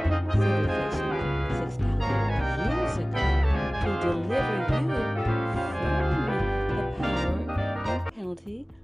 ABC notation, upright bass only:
X:1
M:4/4
L:1/8
Q:"Swing" 1/4=208
K:Cm
V:1 name="Upright bass" clef=bass
F,,2 A,,2 F,, z E,,2 | _D,,2 _C,,2 G,,,2 A,,,2 | C,,2 B,,,2 =A,,,2 ^C,,2 | (3D,, C,, A,,, F,,2 G,,2 =B,,2 |
C,2 A,,2 =A,,2 ^E,,2 | D,,2 C,,2 G,,,2 =B,,,2 | C,,2 E,,2 G,,2 F,,2 |]